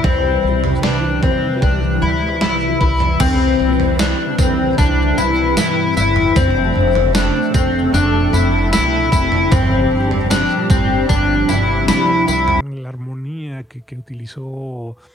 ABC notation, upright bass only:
X:1
M:4/4
L:1/16
Q:1/4=76
K:C
V:1 name="Upright bass" clef=bass
C,,2 C,,2 C,,2 C,2 C,,2 D,,2 C,,2 C,,2 | C,,2 C,,3 z C,,2 C,,2 C,,2 G,,2 G,,,2 | F,,,2 F,,,3 z F,,,2 F,,,2 F,,,2 C,,2 F,,,2 | G,,,2 G,,,3 z G,,,2 G,,,2 G,,,2 D,,2 C,,2 |]